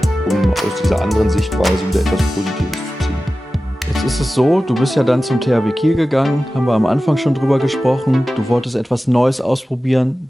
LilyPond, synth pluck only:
\new Staff \with { instrumentName = "Synth pluck" } { \time 4/4 \key d \mixolydian \tempo 4 = 111 <a d' fis'>16 r16 <a d' fis'>8 r8 <a d' fis'>8 r8. <a d' fis'>8 r8 <a d' fis'>16 | <a d' fis'>16 r16 <a d' fis'>16 r16 <a d' e'>16 r16 <a d' fis'>8. r4 <a d' fis'>8. | r8. <a c' g'>8 r8 <a c' g'>8. r4 <a c' g'>8 | r2 <e' g'>16 <c' e' g'>16 r8 <e' fis'>16 <c' e' g'>8. | }